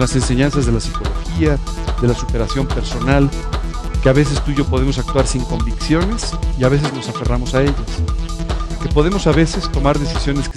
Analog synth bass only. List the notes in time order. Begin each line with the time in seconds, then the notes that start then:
0.01 E1
0.12 E1
0.32 E1
0.43 E1
0.53 E1
0.74 E1
0.84 E1
0.94 E1
1.15 E1
1.25 E1
1.36 E2
1.56 E1
1.67 E1
1.77 E1
1.98 E1
2.08 E1
2.19 E1
2.39 E1
2.50 E1
2.60 E1
2.81 E1
2.91 E1
3.01 E1
3.22 F1
3.32 E1
3.43 E1
3.63 E1
3.74 E1
3.84 E1
4.05 E1
4.15 E1
4.25 E1
4.46 E1
4.56 E1
4.67 E2
4.87 E1
4.98 E1
5.08 E1
5.29 E1
5.39 E1
5.50 E1
5.70 E1
5.81 E1
5.91 E1
6.12 E1
6.22 E1
6.32 E1
6.53 F1
6.63 E1
6.74 E1
7.36 E1
7.46 E1
7.56 E1
7.77 E1
7.87 E1
7.98 E2
8.19 E1
8.29 E1
8.39 E1
8.60 E1
8.70 E1
8.81 E1
9.01 E1
9.12 E1
9.22 E1
9.43 E1
9.53 E1
9.63 E1
9.84 F1
9.94 E1
10.05 E1
10.25 E1
10.36 E1
10.46 E1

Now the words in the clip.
las enseñanzas de la psicología, de la superación personal, que a veces tú y yo podemos actuar sin convicciones y a veces nos aferramos a ellas, que podemos a veces tomar decisiones que